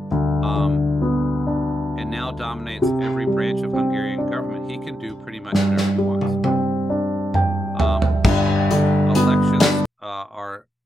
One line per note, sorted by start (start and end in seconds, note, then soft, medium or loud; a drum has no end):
0.00 1.02 B3 soft
0.00 0.51 D4 soft
0.11 2.78 D2 soft
0.56 2.33 D3 soft
1.02 2.78 B3 soft
1.47 2.78 D4 soft
2.82 5.49 C3 medium
3.27 5.04 G3 soft
3.73 5.50 C4 soft
4.18 5.95 D4 soft
5.52 8.20 G2 soft
5.52 snare soft
5.77 snare soft
5.98 7.75 G3 soft
6.21 high tom soft
6.44 8.21 C4 soft
6.44 high tom medium
6.90 8.21 D4 soft
7.34 7.77 G5 soft
7.34 mid tom medium
7.80 8.22 E5 soft
7.80 floor tom medium
8.02 floor tom medium
8.25 9.86 G1 medium
8.25 9.86 G2 medium
8.25 kick loud
8.25 crash medium
8.71 9.86 D3 medium
8.71 closed hi-hat soft
9.15 9.86 B3 medium
9.15 closed hi-hat medium
9.60 9.86 D4 medium
9.60 snare loud
9.60 closed hi-hat medium